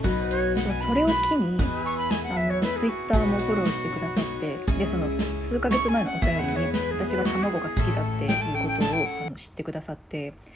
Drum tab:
RD |xxx-x-|x-x-x-|xxx-x-|x-x-x-|
SD |--o-o-|--o-o-|--o-o-|--o-o-|
BD |o-----|o-----|o-----|o-----|

RD |xxx-x-|x-x-x-|
SD |--o-o-|--o-o-|
BD |o-----|o-----|